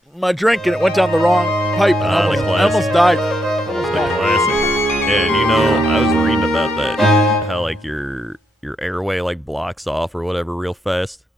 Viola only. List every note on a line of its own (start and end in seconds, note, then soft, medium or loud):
0.53 2.08 D#5 medium
2.12 2.40 C5 medium
2.39 2.67 A#4 soft
2.65 2.92 C#5 medium
2.91 3.16 C5 medium
3.17 3.43 A#4 medium
3.43 3.51 C5 medium
3.69 4.47 A#4 medium
4.49 5.31 G#4 medium
5.29 6.13 G4 medium
6.13 6.55 A#4 medium
6.99 7.31 D#4 medium